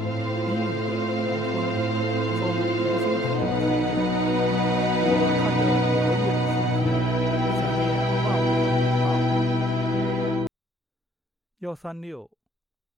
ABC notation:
X:1
M:4/4
L:1/16
Q:1/4=70
K:Ephr
V:1 name="Violin section"
f16 | ^f16 | g12- g3 z |]
V:2 name="Violin section"
c16 | B16 | B12- B3 z |]
V:3 name="Viola section"
C16 | ^D16 | E12- E3 z |]
V:4 name="Harp"
[A,,CFA]16 | [B,,B,^D^F]16 | [B,,B,EG]16 |]
V:5 name="Grand piano"
(3A,,2 F2 A,2 (3F2 A,2 F2 (3A,,2 A,2 F,2 (3F2 A,2 F2 | (3B,,,2 ^D2 ^F,2 (3D2 F,2 D2 (3^F,,2 D2 F,2 (3D2 F,2 D2 | (3B,,,2 E2 G,2 (3E2 G,2 E2 (3B,,2 E2 G,2 (3E2 G,2 E2 |]
V:6 name="Cello section" clef=bass
A,,16 | B,,16 | B,,12- B,,3 z |]